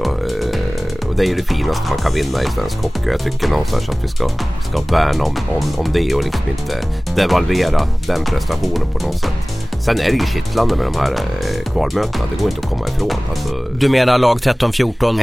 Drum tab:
CC |----------------|x---------------|----------------|----------------|
HH |x-xxx-xxx-xxx-xx|x-xxx-xxx-xxx-ox|x-xxx-xxx-xxx-ox|x-xxx-xxx-xxx-ox|
CP |------------xxxx|----x-------x---|----x-------x---|----x-------x---|
SD |----o-----------|----o-------o---|----o-------o---|----o-------o---|
BD |o---o---o---o---|o---o---o---o---|o---o---o---o---|o---o---o---o---|

CC |----------------|----------------|----------------|
HH |x-xxx-xxx-xxx-ox|x-xxx-xxx-xxx-ox|x-xxx-xxx-xxx-ox|
CP |----x-------x---|----x-------x---|----x-------x---|
SD |----o-------o---|----o-------o---|----o-------o---|
BD |o---o---o---o---|o---o---o---o---|o---o---o---o---|